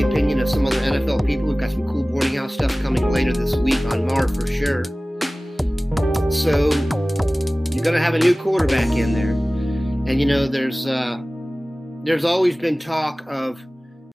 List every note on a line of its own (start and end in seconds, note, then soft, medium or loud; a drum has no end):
0.00 0.15 G#1 loud
0.00 2.90 G#3 medium
0.00 2.93 G4 medium
0.00 2.96 C5 medium
0.16 0.52 G#1 loud
0.16 kick loud
0.53 0.89 G#1 loud
0.53 kick medium
0.72 snare loud
0.72 clap medium
0.91 1.18 C2 loud
1.19 1.77 G#1 loud
1.19 kick loud
1.76 2.29 D#2 loud
2.22 snare loud
2.22 clap medium
2.59 2.95 G#1 loud
2.59 kick medium
2.70 snare medium
2.70 clap medium
2.91 5.90 F3 medium
2.97 3.15 F1 loud
2.97 5.93 D#4 medium
2.97 kick loud
2.97 closed hi-hat medium
3.03 5.96 G#4 medium
3.16 3.52 F1 loud
3.16 kick loud
3.16 closed hi-hat medium
3.35 closed hi-hat medium
3.53 3.89 F1 loud
3.53 kick medium
3.72 snare loud
3.72 clap medium
3.72 closed hi-hat medium
3.91 4.18 F2 loud
3.91 closed hi-hat medium
4.10 closed hi-hat medium
4.16 4.67 F1 loud
4.16 kick loud
4.16 closed hi-hat medium
4.22 closed hi-hat medium
4.28 closed hi-hat medium
4.34 closed hi-hat medium
4.41 closed hi-hat medium
4.47 closed hi-hat medium
4.66 4.84 F2 medium
4.66 closed hi-hat medium
4.85 closed hi-hat medium
5.22 snare loud
5.22 clap medium
5.22 closed hi-hat medium
5.59 5.95 F1 loud
5.59 kick medium
5.59 closed hi-hat medium
5.78 closed hi-hat medium
5.91 8.71 D#3 medium
5.97 6.15 D#2 loud
5.97 8.74 D4 medium
5.97 kick loud
5.97 closed hi-hat medium
6.03 8.77 G4 medium
6.16 6.52 D#2 loud
6.16 kick loud
6.16 closed hi-hat medium
6.35 closed hi-hat medium
6.53 6.89 D#2 loud
6.53 kick medium
6.72 snare loud
6.72 clap medium
6.72 closed hi-hat medium
6.91 7.18 G2 loud
6.91 closed hi-hat medium
7.09 closed hi-hat medium
7.16 7.77 D#2 loud
7.16 kick loud
7.16 closed hi-hat medium
7.22 closed hi-hat medium
7.28 closed hi-hat medium
7.35 closed hi-hat medium
7.41 closed hi-hat medium
7.47 closed hi-hat medium
7.66 closed hi-hat loud
7.72 8.29 A#2 loud
7.72 closed hi-hat medium
7.78 closed hi-hat medium
7.85 closed hi-hat medium
8.22 snare loud
8.22 clap medium
8.22 closed hi-hat medium
8.59 8.77 D#2 loud
8.59 kick medium
8.59 closed hi-hat medium
8.67 11.83 C3 medium
8.67 snare medium
8.67 clap medium
8.78 10.43 C2 loud
8.78 11.94 A#3 medium
8.78 kick loud
8.78 crash medium
8.90 12.06 D#4 medium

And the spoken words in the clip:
opinion of some other NFL people. We've got some cool boarding house stuff coming later this week on Mar for sure. So you're going to have a new quarterback in there, and you know there's uh, there's always been talk of